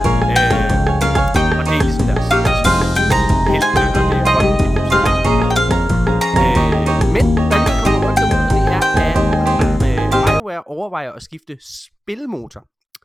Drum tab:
CC |----------------|x---------------|----------------|----------------|
RD |x-xxx-xxx-xxx-xx|x-xxx-xxx-xxx-xx|x-xxx-xxx-xxx-xx|x-xxx-xxx-xxx-xx|
SD |-r-r-r-r-r-r-r-r|-r-r-r-r-r-r-r-r|-r-r-r-r-r-r-r-r|-r-r-r-r-r-r-r-r|
BD |o--oo--oo--oo--o|o--oo--oo--oo--o|o--oo--oo--oo--o|o--oo--oo--oo--o|